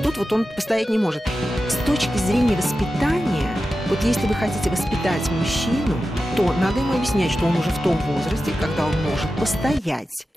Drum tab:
CC |x---------------|x---------------|----------------|----------------|
RD |----------------|----x---x---x---|x---x---x---x---|x---x---x---x---|
SD |----------------|--o---o---o---o-|--o---o---o---o-|--o---o---o---o-|
BD |o---------------|o---o--oo---o--o|o---o--oo---o--o|o---o--oo---o--o|

CC |----------------|x---------------|----------------|----------------|
RD |x---x---x-------|x---x---x---x---|x---x---x---x---|x---x---x---x---|
SD |--o---o---o-o-o-|--o---o---o---o-|--o---o---o---o-|--o---o---o---o-|
BD |o---o--oo---o---|o---o--oo---o--o|o---o--oo---o--o|o---o--oo---o---|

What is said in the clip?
тут вот он постоять не может. С точки зрения воспитания, вот если вы хотите воспитать мужчину, то надо ему объяснять, что он уже в том возрасте, когда он может постоять.